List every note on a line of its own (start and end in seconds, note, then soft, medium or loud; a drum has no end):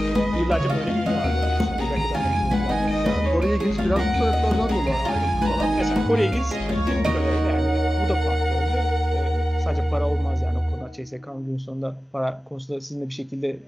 0.00 0.30 G#1 loud
0.00 0.13 D#3 medium
0.00 0.14 G#3 medium
0.00 0.14 B3 medium
0.00 0.14 D#4 medium
0.00 0.15 D#4 medium
0.00 0.15 G#4 medium
0.00 0.14 A#4 medium
0.00 0.70 D#5 loud
0.15 0.32 D#3 medium
0.15 0.32 G#3 medium
0.15 0.33 B3 medium
0.15 0.32 D#4 medium
0.15 0.31 G#4 medium
0.15 0.51 B4 medium
0.15 0.50 B4 medium
0.15 high conga loud
0.15 short guiro medium
0.32 0.50 B1 medium
0.32 0.51 B3 soft
0.32 0.51 D#4 soft
0.32 0.50 G#4 medium
0.32 high conga soft
0.32 short guiro medium
0.50 0.59 C#2 loud
0.50 0.68 C#5 loud
0.50 0.69 C#5 medium
0.50 muted nylon-string guitar stroke medium
0.50 high conga soft
0.50 long guiro medium
0.50 claves medium
0.60 0.77 C#3 medium
0.69 0.87 G#3 soft
0.69 0.87 C#4 soft
0.69 0.87 F4 soft
0.69 1.05 F4 medium
0.69 0.88 D#5 medium
0.69 high conga soft
0.87 1.05 F3 medium
0.87 1.05 G#3 soft
0.87 1.05 C#4 soft
0.87 1.04 F4 medium
0.87 1.24 F5 loud
0.87 high conga medium
0.87 short guiro medium
1.05 1.23 F3 medium
1.05 1.24 G#3 medium
1.05 1.23 C#4 medium
1.05 1.23 F4 medium
1.05 1.23 D#5 medium
1.05 1.82 F#5 loud
1.05 high conga medium
1.05 short guiro medium
1.23 1.41 D#2 loud
1.23 1.58 D#3 medium
1.23 1.59 A#3 medium
1.23 1.60 C#4 medium
1.23 1.60 F#4 medium
1.23 high conga soft
1.23 long guiro medium
1.23 claves medium
1.41 1.68 D#2 medium
1.41 1.78 D#5 medium
1.41 high conga soft
1.59 1.77 D#3 medium
1.59 1.78 A#3 medium
1.59 1.78 C#4 medium
1.59 1.77 F#4 medium
1.59 high conga loud
1.59 short guiro medium
1.69 1.95 A#1 medium
1.78 1.96 A#3 soft
1.78 1.96 C#4 soft
1.78 1.96 F#4 soft
1.78 2.13 G#4 medium
1.78 1.97 A#5 loud
1.78 high conga soft
1.78 short guiro medium
1.96 2.14 A#1 loud
1.96 2.14 A#5 loud
1.96 muted nylon-string guitar stroke medium
1.96 high conga soft
1.96 low conga medium
1.96 long guiro medium
1.96 claves medium
2.14 2.32 G#3 soft
2.14 2.32 D4 soft
2.14 2.32 F4 medium
2.14 2.50 F4 medium
2.14 2.55 G#5 loud
2.14 high conga soft
2.14 low conga medium
2.24 2.41 F2 medium
2.32 2.50 F3 medium
2.32 2.50 G#3 medium
2.32 2.50 D4 medium
2.32 2.49 F4 medium
2.32 high conga soft
2.32 short guiro medium
2.32 claves medium
2.42 2.68 A#1 loud
2.50 2.68 G#3 medium
2.50 2.69 D4 medium
2.50 2.68 F4 medium
2.50 2.69 B4 medium
2.50 2.73 F#5 loud
2.50 high conga medium
2.50 short guiro medium
2.68 2.86 G#1 loud
2.68 3.03 D#3 medium
2.68 3.04 G#3 medium
2.68 3.04 B3 medium
2.68 3.04 D#4 medium
2.68 3.05 D#4 medium
2.68 3.05 G#4 medium
2.68 2.89 G#5 loud
2.68 high conga soft
2.68 long guiro medium
2.87 3.13 G#1 medium
2.87 3.27 D#5 loud
2.87 high conga soft
2.87 claves medium
3.05 3.23 D#3 medium
3.05 3.23 G#3 medium
3.05 3.23 B3 medium
3.05 3.23 D#4 medium
3.05 3.22 G#4 medium
3.05 3.41 B4 medium
3.05 high conga loud
3.05 short guiro medium
3.14 3.40 D#2 loud
3.23 3.42 B3 soft
3.23 3.41 D#4 soft
3.23 3.41 G#4 medium
3.23 3.61 C#5 medium
3.23 high conga soft
3.23 short guiro medium
3.42 3.59 C#2 loud
3.42 3.60 C#5 medium
3.42 muted nylon-string guitar stroke medium
3.42 high conga soft
3.42 long guiro medium
3.42 claves medium
3.60 3.77 G#3 soft
3.60 3.77 C#4 soft
3.60 3.77 F4 soft
3.60 3.78 G#4 medium
3.60 high conga soft
3.69 3.87 G#1 medium
3.77 3.95 F3 soft
3.77 3.96 G#3 medium
3.77 3.95 C#4 soft
3.77 3.96 F4 medium
3.77 3.95 F4 medium
3.77 high conga medium
3.77 short guiro medium
3.87 4.13 C#2 loud
3.96 4.14 F3 medium
3.96 4.14 G#3 medium
3.96 4.14 C#4 medium
3.96 4.14 F4 medium
3.96 4.31 A#4 medium
3.96 4.73 F#5 loud
3.96 high conga medium
3.96 short guiro medium
4.14 4.32 D#2 loud
4.14 4.49 D#3 medium
4.14 4.50 A#3 medium
4.14 4.51 C#4 medium
4.14 4.51 F#4 medium
4.14 high conga soft
4.14 long guiro medium
4.14 claves medium
4.32 4.58 D#2 loud
4.32 4.68 D#5 medium
4.32 high conga soft
4.50 4.68 D#3 medium
4.50 4.69 A#3 medium
4.50 4.68 C#4 medium
4.50 4.67 F#4 medium
4.50 high conga loud
4.50 short guiro medium
4.60 4.86 B1 medium
4.69 4.87 A#3 soft
4.69 4.87 C#4 soft
4.69 4.86 F#4 soft
4.69 5.04 G#4 medium
4.69 4.88 A#5 loud
4.69 high conga soft
4.69 short guiro medium
4.87 5.05 A#1 loud
4.87 5.10 A#5 loud
4.87 muted nylon-string guitar stroke medium
4.87 high conga soft
4.87 low conga medium
4.87 long guiro medium
4.87 claves medium
5.05 5.22 G#3 soft
5.05 5.23 D4 soft
5.05 5.23 F4 medium
5.05 5.41 F4 medium
5.05 5.47 G#5 loud
5.05 high conga soft
5.15 5.32 F2 medium
5.23 5.41 F3 soft
5.23 5.41 G#3 medium
5.23 5.41 D4 medium
5.23 5.40 F4 medium
5.23 high conga soft
5.23 short guiro medium
5.23 claves medium
5.33 5.59 A#1 loud
5.41 5.58 G#3 medium
5.41 5.59 D4 medium
5.41 5.59 F4 medium
5.41 5.60 B4 medium
5.41 high conga medium
5.41 short guiro medium
5.46 5.64 A#5 loud
5.59 5.77 G#1 medium
5.59 5.95 D#3 medium
5.59 5.95 G#3 medium
5.59 5.96 B3 medium
5.59 5.95 D#4 medium
5.59 5.96 D#4 medium
5.59 5.96 G#4 medium
5.59 5.82 G#5 loud
5.59 high conga soft
5.59 long guiro medium
5.78 6.04 G#1 medium
5.78 6.16 F#5 loud
5.78 high conga soft
5.78 claves medium
5.96 6.14 D#3 medium
5.96 6.14 G#3 medium
5.96 6.14 B3 medium
5.96 6.14 D#4 medium
5.96 6.13 G#4 medium
5.96 6.32 B4 medium
5.96 high conga loud
5.96 short guiro medium
6.05 6.31 G#2 medium
6.14 6.32 B3 soft
6.14 6.32 D#4 soft
6.14 6.32 G#4 soft
6.14 6.50 F5 medium
6.14 high conga soft
6.14 short guiro medium
6.32 6.50 C#2 loud
6.32 6.50 C#5 medium
6.32 muted nylon-string guitar stroke medium
6.32 high conga soft
6.32 long guiro medium
6.32 claves medium
6.50 6.68 G#3 soft
6.50 6.69 C#4 medium
6.50 6.68 F4 medium
6.50 6.69 G#4 medium
6.50 6.68 D#5 medium
6.50 high conga soft
6.60 6.77 G#1 medium
6.69 6.86 F3 medium
6.69 6.87 G#3 soft
6.69 6.86 C#4 medium
6.69 6.87 F4 medium
6.69 6.86 F4 medium
6.69 7.03 C#5 loud
6.69 high conga medium
6.69 short guiro medium
6.78 7.04 C#2 loud
6.87 7.04 F3 medium
6.87 7.05 G#3 medium
6.87 7.05 C#4 medium
6.87 7.05 F4 medium
6.87 7.04 A#4 medium
6.87 high conga medium
6.87 short guiro medium
7.04 10.72 D#2 loud
7.04 11.46 D#3 medium
7.04 11.46 A#3 medium
7.04 11.47 C#4 medium
7.04 11.42 D#4 loud
7.04 11.47 F#4 medium
7.04 11.42 A#4 medium
7.04 10.73 A#4 medium
7.04 11.43 C#5 loud
7.04 10.73 F#5 loud
7.04 low conga loud
7.04 long guiro loud
7.04 claves medium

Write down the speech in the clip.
Yıllarca böyle bir ünü vardı yani Rusya'nın. Özellikle de Amerikalı oyuncular tarafından. Ya Corey Higgins biraz bu sebeplerden dolayı ayrıldı falan. Mesela Corey Higgins bildiğim kadarıyla yani bu da faktördü. Ee, sadece para olmaz yani o konuda CSK'nın gün sonunda para konusunda sizinle bir şekilde